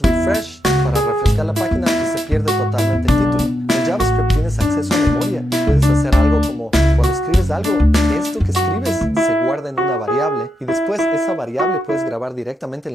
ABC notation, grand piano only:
X:1
M:5/4
L:1/8
Q:1/4=99
K:Emix
V:1 name="Grand piano"
E2 F G2 E E2 F E | D2 E F2 D D2 E D | D2 E F2 D D2 F E | E2 F G2 E E2 F E |]